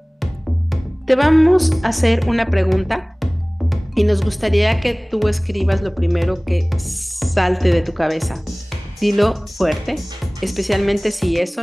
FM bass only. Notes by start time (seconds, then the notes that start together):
0.47 E2
0.85 B1
1.22 E2
1.60 E2
1.97 E2
2.47 E2
2.85 B1
3.22 E2
3.60 E2
3.97 E2
4.47 E2
4.85 B1
5.22 E2
5.60 E2
5.97 E2
6.47 E2
6.85 B1
7.22 E2
7.60 E2
7.97 B1
8.47 B1
8.85 F#1
9.22 B1
9.60 B1
9.97 B1
10.47 B1
10.85 F#1
11.22 B1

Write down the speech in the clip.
Te vamos a hacer una pregunta y nos gustaría que tú escribas lo primero que salte de tu cabeza. Dilo fuerte, especialmente si eso